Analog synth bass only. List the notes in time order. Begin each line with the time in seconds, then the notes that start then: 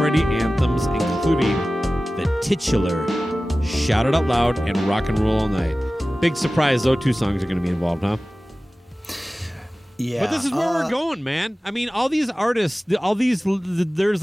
0.17 F1
0.40 A1
0.81 F1
1.01 F2
1.23 C2
1.42 C2
1.84 F1
2.67 A#1
3.50 D2
3.73 D2
4.15 D#2
4.34 D#1
4.57 D#2
4.98 D#1
5.17 A#1
5.40 D#1
5.58 C2
6.00 C2
6.83 F1
7.06 A1
7.48 F1
7.66 F2
7.90 C2
8.08 C2
8.50 F1
9.33 A#1
10.17 D2
10.39 D2
10.81 D#2
11.00 D#1
11.22 D#2
11.42 D#1
11.65 D#1
11.83 A#1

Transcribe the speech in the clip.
ready anthems, including the titular Shout It Out Loud and Rock and Roll All Night. Big surprise, those two songs are going to be involved, huh? Yeah. But this is where uh, we're going, man. I mean, all these artists, all these, there's